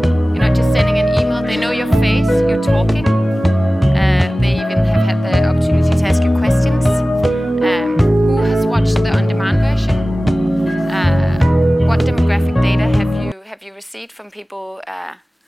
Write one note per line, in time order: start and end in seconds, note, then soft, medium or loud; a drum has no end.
0.00 0.33 E2 medium
0.00 1.87 E3 medium
0.00 2.72 E3 medium
0.00 0.78 G#3 medium
0.00 1.88 B3 medium
0.00 1.16 B3 medium
0.00 0.40 D#4 medium
0.00 1.89 D#4 medium
0.00 1.90 G#4 medium
0.00 0.44 B4 loud
0.00 cajon slap medium
0.39 1.88 B1 medium
0.39 1.54 D#4 medium
0.39 0.79 C#5 medium
0.39 cajon slap soft
0.78 2.00 G#3 medium
0.78 1.95 D#5 loud
0.78 cajon bass medium
1.17 2.00 B3 medium
1.17 cajon bass medium
1.17 cajon slap medium
1.55 2.00 D#4 medium
1.55 cajon slap soft
1.90 2.53 A1 medium
1.90 2.30 A2 medium
1.90 4.91 F#3 medium
1.90 4.92 C#4 medium
1.90 4.93 E4 medium
1.90 2.27 E5 medium
1.90 cajon bass medium
1.95 4.93 A4 medium
2.28 5.34 A2 medium
2.28 3.44 E4 medium
2.28 2.68 B4 loud
2.28 cajon slap soft
2.67 2.98 A1 medium
2.67 3.81 F#3 soft
2.67 2.81 C#5 medium
2.67 cajon slap soft
2.89 cajon slap medium
3.04 3.36 A2 medium
3.04 4.18 C#4 medium
3.04 5.00 C#5 medium
3.04 cajon slap medium
3.44 3.74 F#2 medium
3.44 4.57 E4 medium
3.44 cajon slap medium
3.82 3.97 C#2 medium
3.82 5.41 F#3 medium
3.82 cajon bass medium
4.01 4.16 C#2 medium
4.19 4.94 C#4 medium
4.19 cajon bass medium
4.19 cajon slap medium
4.39 4.54 B1 medium
4.57 5.34 E4 medium
4.57 cajon slap soft
4.76 4.92 A1 medium
4.94 5.26 A2 medium
4.94 5.41 C#4 medium
4.94 5.08 E5 medium
4.94 cajon slap soft
5.31 5.64 E1 medium
5.31 7.94 E3 medium
5.31 8.79 E3 medium
5.31 7.95 B3 medium
5.31 7.96 D#4 soft
5.31 6.46 D#4 medium
5.31 6.50 D#5 medium
5.31 cajon bass loud
5.36 7.96 G#4 medium
5.71 6.02 E1 medium
5.71 6.85 G#3 medium
5.71 cajon slap soft
5.92 cajon slap medium
6.09 6.39 E2 medium
6.09 7.22 B3 medium
6.09 cajon slap medium
6.46 7.95 B1 medium
6.46 7.60 D#4 medium
6.46 6.86 C#5 medium
6.46 cajon slap soft
6.85 8.07 G#3 medium
6.85 7.24 D#5 medium
6.85 cajon bass medium
7.23 8.07 B3 medium
7.23 7.60 B4 medium
7.23 cajon bass medium
7.23 cajon slap medium
7.61 8.07 D#4 medium
7.61 8.00 B4 medium
7.61 cajon slap soft
7.96 8.60 A1 medium
7.96 8.36 A2 medium
7.96 10.22 E3 medium
7.96 10.23 A3 medium
7.96 8.06 C4 soft
7.96 8.39 G#4 medium
7.96 cajon bass loud
8.01 10.24 F#4 medium
8.05 10.26 C#4 medium
8.37 11.41 A2 medium
8.37 9.51 E4 medium
8.37 9.47 A4 medium
8.37 cajon slap soft
8.57 cajon slap soft
8.75 9.06 A1 medium
8.75 9.88 F#3 medium
8.75 cajon slap soft
8.96 cajon slap loud
9.13 9.53 A2 medium
9.13 10.27 C#4 medium
9.13 cajon slap medium
9.33 cajon slap soft
9.51 10.99 A1 medium
9.51 10.66 E4 medium
9.51 cajon slap soft
9.71 cajon slap soft
9.89 11.49 F#3 medium
9.89 cajon bass medium
10.09 cajon slap soft
10.26 11.39 E3 medium
10.26 11.41 A3 medium
10.26 11.41 C#4 medium
10.26 11.03 C#4 medium
10.26 11.42 F#4 medium
10.26 cajon bass medium
10.26 cajon slap medium
10.46 cajon slap soft
10.66 11.43 E4 medium
10.66 cajon slap soft
10.84 cajon slap soft
11.04 11.34 F#1 medium
11.04 11.50 C#4 medium
11.04 cajon slap soft
11.22 cajon slap soft
11.40 11.72 E1 loud
11.40 13.32 E3 medium
11.40 13.32 B3 medium
11.40 13.32 D#4 soft
11.40 12.55 D#4 medium
11.40 12.51 B4 medium
11.40 cajon bass loud
11.45 13.32 G#4 medium
11.61 cajon slap soft
11.79 12.10 E1 medium
11.79 12.93 G#3 medium
11.79 cajon slap soft
12.00 cajon slap medium
12.18 12.48 E2 medium
12.18 13.31 B3 medium
12.18 cajon slap medium
12.37 cajon slap soft
12.55 13.32 B1 medium
12.55 13.32 D#4 medium
12.55 13.32 C#5 medium
12.55 cajon slap soft
12.75 cajon slap soft
12.94 13.32 G#3 medium
12.94 cajon bass medium
13.14 cajon slap soft